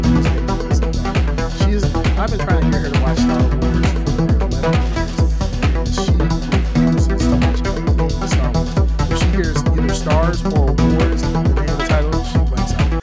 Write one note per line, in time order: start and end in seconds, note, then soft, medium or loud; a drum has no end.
0.00 0.13 B1 loud
0.00 5.17 E3 medium
0.00 2.59 E3 medium
0.00 5.17 B3 medium
0.00 2.59 B3 medium
0.00 2.59 E4 medium
0.00 closed hi-hat medium
0.00 open hi-hat loud
0.00 tambourine medium
0.04 snare medium
0.15 0.33 B1 medium
0.15 0.18 D3 medium
0.15 snare soft
0.15 closed hi-hat medium
0.15 tambourine soft
0.25 0.33 E3 medium
0.25 kick loud
0.25 snare loud
0.25 clap loud
0.25 closed hi-hat medium
0.25 tambourine soft
0.38 cross-stick medium
0.38 closed hi-hat medium
0.38 tambourine soft
0.48 0.67 E1 loud
0.48 0.53 G3 medium
0.48 snare medium
0.48 closed hi-hat medium
0.48 open hi-hat medium
0.48 tambourine medium
0.60 cross-stick medium
0.60 closed hi-hat soft
0.60 tambourine soft
0.71 0.74 D3 medium
0.71 kick loud
0.71 closed hi-hat medium
0.71 tambourine soft
0.83 0.89 E3 medium
0.83 cross-stick loud
0.83 clap soft
0.83 closed hi-hat soft
0.83 tambourine soft
0.93 1.12 E1 loud
0.93 closed hi-hat medium
0.93 open hi-hat loud
0.93 tambourine medium
1.05 1.09 G3 medium
1.05 snare soft
1.05 closed hi-hat medium
1.05 tambourine soft
1.15 kick loud
1.15 snare loud
1.15 clap loud
1.15 closed hi-hat medium
1.15 tambourine soft
1.27 1.30 D3 medium
1.27 closed hi-hat medium
1.27 tambourine soft
1.38 1.56 E1 loud
1.38 1.45 E3 medium
1.38 open hi-hat medium
1.38 tambourine medium
1.50 snare soft
1.50 closed hi-hat soft
1.50 tambourine soft
1.55 closed hi-hat medium
1.60 1.65 G3 medium
1.60 kick loud
1.60 closed hi-hat medium
1.60 closed hi-hat loud
1.60 tambourine soft
1.72 closed hi-hat medium
1.72 tambourine soft
1.83 1.92 E1 loud
1.83 1.86 D3 medium
1.83 snare medium
1.83 closed hi-hat medium
1.83 open hi-hat loud
1.83 tambourine medium
1.95 2.12 E1 medium
1.95 2.01 E3 medium
1.95 snare soft
1.95 closed hi-hat medium
1.95 tambourine soft
2.05 kick loud
2.05 snare loud
2.05 clap loud
2.05 closed hi-hat medium
2.05 closed hi-hat loud
2.05 tambourine soft
2.17 2.21 G3 medium
2.17 closed hi-hat medium
2.17 tambourine soft
2.27 2.46 E1 loud
2.27 closed hi-hat medium
2.27 open hi-hat medium
2.27 tambourine medium
2.39 2.42 D3 medium
2.39 cross-stick medium
2.39 closed hi-hat medium
2.39 tambourine soft
2.50 2.57 E3 medium
2.50 kick loud
2.50 closed hi-hat medium
2.50 tambourine soft
2.62 2.68 E3 loud
2.62 2.68 B3 medium
2.62 2.68 E4 loud
2.62 cross-stick medium
2.62 closed hi-hat medium
2.62 tambourine soft
2.72 2.91 E1 medium
2.72 2.77 G3 medium
2.72 closed hi-hat medium
2.72 open hi-hat loud
2.72 tambourine medium
2.84 snare soft
2.84 closed hi-hat medium
2.84 tambourine soft
2.95 2.98 D3 medium
2.95 kick loud
2.95 snare loud
2.95 clap loud
2.95 closed hi-hat medium
2.95 tambourine soft
3.07 3.13 E3 medium
3.07 snare medium
3.07 closed hi-hat medium
3.07 tambourine soft
3.17 3.35 E1 medium
3.17 3.59 E3 loud
3.17 3.59 B3 medium
3.17 3.59 E4 loud
3.17 snare loud
3.17 closed hi-hat medium
3.17 open hi-hat medium
3.17 tambourine medium
3.29 3.33 G3 medium
3.29 snare soft
3.29 closed hi-hat soft
3.29 tambourine soft
3.34 closed hi-hat medium
3.39 kick loud
3.39 snare loud
3.39 closed hi-hat medium
3.39 tambourine soft
3.51 3.54 D3 medium
3.51 closed hi-hat medium
3.51 tambourine soft
3.62 3.71 B1 loud
3.62 3.69 E3 medium
3.62 4.61 E3 medium
3.62 4.61 B3 medium
3.62 4.61 E4 medium
3.62 snare soft
3.62 closed hi-hat medium
3.62 open hi-hat loud
3.62 tambourine medium
3.74 3.92 B1 medium
3.74 snare soft
3.74 closed hi-hat medium
3.74 tambourine soft
3.84 3.89 G3 medium
3.84 kick loud
3.84 snare loud
3.84 clap loud
3.84 closed hi-hat medium
3.84 closed hi-hat loud
3.84 tambourine soft
3.96 cross-stick medium
3.96 closed hi-hat medium
3.96 tambourine soft
4.06 4.25 E1 loud
4.06 4.10 D3 medium
4.06 snare medium
4.06 closed hi-hat medium
4.06 open hi-hat medium
4.06 tambourine medium
4.18 4.25 E3 medium
4.18 cross-stick medium
4.18 closed hi-hat medium
4.18 tambourine soft
4.29 kick loud
4.29 closed hi-hat medium
4.29 tambourine soft
4.41 4.45 G3 medium
4.41 cross-stick medium
4.41 clap soft
4.41 closed hi-hat soft
4.41 closed hi-hat medium
4.41 tambourine soft
4.51 4.70 D1 loud
4.51 closed hi-hat medium
4.51 open hi-hat loud
4.51 tambourine medium
4.63 4.70 E3 loud
4.63 4.70 E3 medium
4.63 4.70 B3 medium
4.63 4.70 E4 medium
4.63 snare medium
4.63 closed hi-hat medium
4.63 tambourine soft
4.73 4.81 B3 medium
4.73 kick loud
4.73 snare medium
4.73 clap loud
4.73 closed hi-hat medium
4.73 tambourine soft
4.79 snare medium
4.79 closed hi-hat medium
4.85 snare medium
4.85 closed hi-hat medium
4.85 tambourine soft
4.91 snare medium
4.91 closed hi-hat medium
4.96 5.14 E1 medium
4.96 5.01 E4 medium
4.96 open hi-hat medium
4.96 tambourine medium
5.08 snare soft
5.08 closed hi-hat medium
5.08 tambourine soft
5.13 closed hi-hat medium
5.18 5.26 E3 medium
5.18 13.00 E3 medium
5.18 13.00 B3 medium
5.18 kick loud
5.18 closed hi-hat medium
5.18 crash medium
5.18 tambourine soft
5.30 closed hi-hat medium
5.30 tambourine soft
5.41 5.50 E1 loud
5.41 5.46 G3 medium
5.41 snare medium
5.41 closed hi-hat medium
5.41 open hi-hat loud
5.41 tambourine medium
5.53 5.71 E1 medium
5.53 snare soft
5.53 closed hi-hat medium
5.53 tambourine soft
5.63 5.66 D3 medium
5.63 kick loud
5.63 snare loud
5.63 clap loud
5.63 closed hi-hat medium
5.63 tambourine soft
5.75 5.82 E3 medium
5.75 closed hi-hat medium
5.75 tambourine soft
5.86 6.04 E1 loud
5.86 closed hi-hat medium
5.86 open hi-hat medium
5.86 tambourine medium
5.97 6.02 G3 medium
5.97 cross-stick medium
5.97 closed hi-hat medium
5.97 tambourine soft
6.08 kick loud
6.08 closed hi-hat medium
6.08 tambourine soft
6.20 6.23 D3 medium
6.20 6.26 E3 loud
6.20 6.26 B3 medium
6.20 6.26 E4 loud
6.20 cross-stick medium
6.20 closed hi-hat medium
6.20 tambourine soft
6.30 6.49 E1 medium
6.30 6.38 E3 medium
6.30 closed hi-hat medium
6.30 open hi-hat loud
6.30 tambourine medium
6.42 snare soft
6.42 closed hi-hat medium
6.42 tambourine soft
6.53 6.58 G3 medium
6.53 kick loud
6.53 snare loud
6.53 clap loud
6.53 closed hi-hat medium
6.53 tambourine soft
6.65 snare medium
6.65 closed hi-hat medium
6.65 tambourine soft
6.75 6.94 E1 medium
6.75 6.78 D3 medium
6.75 7.17 E3 loud
6.75 7.17 B3 loud
6.75 7.17 E4 loud
6.75 closed hi-hat medium
6.75 open hi-hat medium
6.75 tambourine medium
6.87 6.94 E3 medium
6.87 closed hi-hat medium
6.87 tambourine soft
6.92 closed hi-hat medium
6.98 kick loud
6.98 closed hi-hat medium
6.98 tambourine soft
7.09 7.14 G3 medium
7.09 closed hi-hat medium
7.09 tambourine soft
7.19 7.30 B1 loud
7.19 9.75 E3 medium
7.19 9.75 B3 medium
7.19 9.75 E4 medium
7.19 snare soft
7.19 closed hi-hat medium
7.19 open hi-hat loud
7.19 tambourine medium
7.32 7.50 B1 medium
7.32 7.35 D3 medium
7.32 snare soft
7.32 closed hi-hat medium
7.32 tambourine soft
7.42 7.50 E3 medium
7.42 kick loud
7.42 snare loud
7.42 clap loud
7.42 closed hi-hat medium
7.42 closed hi-hat loud
7.42 tambourine soft
7.54 cross-stick medium
7.54 closed hi-hat medium
7.54 tambourine soft
7.64 7.83 E1 loud
7.64 7.70 G3 medium
7.64 snare soft
7.64 closed hi-hat medium
7.64 open hi-hat loud
7.64 tambourine medium
7.77 cross-stick medium
7.77 closed hi-hat medium
7.77 tambourine soft
7.87 7.90 D3 medium
7.87 kick loud
7.87 closed hi-hat medium
7.87 tambourine soft
7.99 8.06 E3 medium
7.99 cross-stick medium
7.99 clap soft
7.99 closed hi-hat medium
7.99 closed hi-hat soft
7.99 tambourine soft
8.09 8.28 E1 medium
8.09 closed hi-hat medium
8.09 open hi-hat loud
8.09 tambourine medium
8.21 8.26 G3 medium
8.21 snare medium
8.21 closed hi-hat medium
8.21 tambourine soft
8.31 kick loud
8.31 snare loud
8.31 clap loud
8.31 closed hi-hat medium
8.31 tambourine soft
8.44 8.46 D3 medium
8.44 closed hi-hat medium
8.44 tambourine soft
8.54 8.73 E1 loud
8.54 8.62 E3 medium
8.54 open hi-hat loud
8.54 open hi-hat medium
8.54 tambourine medium
8.66 snare soft
8.66 closed hi-hat medium
8.66 tambourine soft
8.71 closed hi-hat medium
8.77 8.82 G3 medium
8.77 kick loud
8.77 closed hi-hat medium
8.77 tambourine soft
8.88 closed hi-hat medium
8.88 tambourine soft
8.99 9.09 E1 loud
8.99 9.02 D3 medium
8.99 snare soft
8.99 closed hi-hat medium
8.99 open hi-hat loud
8.99 tambourine medium
9.11 9.29 E1 medium
9.11 9.18 E3 medium
9.11 snare soft
9.11 closed hi-hat medium
9.11 tambourine soft
9.21 kick loud
9.21 snare loud
9.21 clap loud
9.21 closed hi-hat medium
9.21 tambourine soft
9.33 9.38 G3 medium
9.33 closed hi-hat medium
9.33 tambourine soft
9.44 9.62 E1 loud
9.44 closed hi-hat medium
9.44 open hi-hat loud
9.44 tambourine medium
9.56 9.58 D3 medium
9.56 cross-stick medium
9.56 closed hi-hat medium
9.56 tambourine soft
9.66 9.74 E3 medium
9.66 kick loud
9.66 closed hi-hat medium
9.66 tambourine soft
9.78 9.84 E3 loud
9.78 9.84 B3 medium
9.78 9.84 E4 loud
9.78 cross-stick medium
9.78 closed hi-hat medium
9.78 tambourine soft
9.89 10.07 E1 medium
9.89 9.94 G3 medium
9.89 closed hi-hat medium
9.89 open hi-hat loud
9.89 tambourine medium
10.00 snare soft
10.00 closed hi-hat medium
10.00 tambourine soft
10.11 10.14 D3 medium
10.11 kick loud
10.11 snare loud
10.11 clap loud
10.11 closed hi-hat medium
10.11 tambourine soft
10.23 10.29 E3 medium
10.23 snare medium
10.23 closed hi-hat medium
10.23 tambourine soft
10.33 10.52 E1 medium
10.33 closed hi-hat medium
10.33 open hi-hat loud
10.33 tambourine medium
10.45 10.50 G3 medium
10.45 closed hi-hat soft
10.45 tambourine soft
10.51 closed hi-hat medium
10.56 kick loud
10.56 closed hi-hat medium
10.56 tambourine soft
10.68 10.70 D3 medium
10.68 closed hi-hat medium
10.68 tambourine soft
10.78 10.88 B1 loud
10.78 10.86 E3 medium
10.78 11.77 E3 medium
10.78 11.77 B3 medium
10.78 11.77 E4 medium
10.78 snare soft
10.78 closed hi-hat medium
10.78 open hi-hat loud
10.78 tambourine medium
10.89 11.08 B1 medium
10.89 snare soft
10.89 closed hi-hat medium
10.89 tambourine soft
11.00 11.05 G3 medium
11.00 kick loud
11.00 snare loud
11.00 clap loud
11.00 closed hi-hat medium
11.00 tambourine soft
11.12 cross-stick medium
11.12 closed hi-hat medium
11.12 tambourine soft
11.23 11.41 E1 loud
11.23 11.26 D3 medium
11.23 snare medium
11.23 closed hi-hat medium
11.23 open hi-hat loud
11.23 tambourine medium
11.35 11.41 E3 medium
11.35 cross-stick medium
11.35 closed hi-hat medium
11.35 tambourine soft
11.45 kick loud
11.45 closed hi-hat medium
11.45 tambourine soft
11.57 11.62 G3 medium
11.57 cross-stick loud
11.57 clap soft
11.57 closed hi-hat medium
11.57 closed hi-hat soft
11.57 tambourine soft
11.68 11.86 E1 medium
11.68 11.75 E3 medium
11.68 closed hi-hat medium
11.68 open hi-hat loud
11.68 tambourine medium
11.80 11.86 E4 loud
11.80 snare medium
11.80 closed hi-hat medium
11.80 tambourine soft
11.90 11.95 G3 medium
11.90 kick loud
11.90 snare loud
11.90 clap loud
11.90 closed hi-hat medium
11.90 tambourine soft
12.02 closed hi-hat medium
12.02 tambourine soft
12.12 12.31 E1 loud
12.12 12.17 E3 medium
12.12 open hi-hat loud
12.12 open hi-hat medium
12.12 tambourine medium
12.24 snare soft
12.24 closed hi-hat soft
12.24 tambourine soft
12.30 closed hi-hat medium
12.35 12.42 E3 medium
12.35 kick loud
12.35 closed hi-hat medium
12.35 tambourine soft
12.47 closed hi-hat soft
12.47 tambourine soft
12.57 12.67 E1 loud
12.57 12.62 G3 medium
12.57 snare medium
12.57 closed hi-hat medium
12.57 open hi-hat loud
12.57 ride medium
12.57 tambourine medium
12.69 12.87 E1 medium
12.69 snare soft
12.69 closed hi-hat soft
12.69 tambourine soft
12.80 12.83 D3 medium
12.80 kick loud
12.80 snare loud
12.80 clap loud
12.80 closed hi-hat medium
12.80 tambourine soft
12.92 12.98 E3 medium
12.92 closed hi-hat medium
12.92 tambourine soft